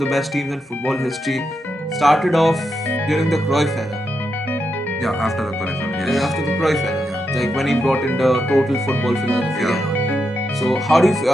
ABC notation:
X:1
M:3/4
L:1/16
Q:1/4=112
K:D#m
V:1 name="Clean electric guitar"
A z =g z2 g d A g d a A | [K:G#m] B z f G z f d B f d g B | B z f G z f d B f d g B | A z f G z f d A f d g A |
A z f G z f d A f d g A | B z f G z f d B f d g B | B z f G z f d B f d g B |]
V:2 name="Marimba"
c z6 z d z A z | [K:G#m] z B z c z4 z c z G | z B z c z4 z c z G | z A z c z4 z c z G |
z A z c z4 z c z G | z B z c z4 z c z G | z B z c z4 z c z G |]
V:3 name="Soprano saxophone"
z12 | [K:G#m] B12- | B8- B3 z | c12- |
c8- c3 z | B12- | B8- B3 z |]
V:4 name="Bass clarinet" clef=bass
z D, C, z3 C, A, z C D, z | [K:G#m] F, D, C, z3 C, G, z B, D, z | F, D, C, z3 C, G, z B, D, z | F, D, C, z3 C, G, z A, D, z |
F, D, C, z3 C, G, z A, D, z | F, D, C, C z2 C, G, z B, D, z | F, D, C, C z2 C, G, z B, D, z |]
V:5 name="Double bass section" clef=bass
z12 | [K:G#m] G,,12- | G,,12 | F,,12- |
F,,12 | G,,12- | G,,12 |]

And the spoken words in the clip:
the best teams in football history started off during the Cruyff era Yeah, after the qualifier. yeah, Yes. after the Cruyff era Yeah. like when he brought in the total football philosophy Yeah. and all so how do you